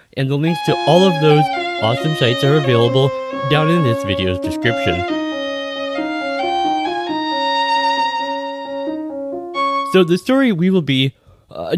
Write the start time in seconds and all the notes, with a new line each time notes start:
0.46 G#5
0.68 F4
0.90 C#4
1.31 C#4 G5
1.53 F4 F5
1.78 C#4
1.93 F5
1.97 F4 D#5
2.22 C#4
2.44 F4
2.64 C#4 C#5
2.84 C5
2.88 C4
3.30 C4 C#5
3.55 C4
3.77 C#4
4.21 C#4
4.44 D#4
4.64 C#4 F5
4.88 F4
5.08 D#4 D#5
5.32 C#4
5.76 C#4
5.95 D#4 F5
6.21 C#4
6.39 F4 G5
6.64 D#4
6.85 F4 G#5
7.07 D#4 A#5
7.31 C#4
7.75 C#4
7.97 C4
8.19 C#4
8.65 C#4
8.87 D#4
9.10 C#4
9.32 F4
9.55 C#4 C#6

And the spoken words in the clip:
and the links to all of those awesome sites are available down in this video's description. So the story we will be uh,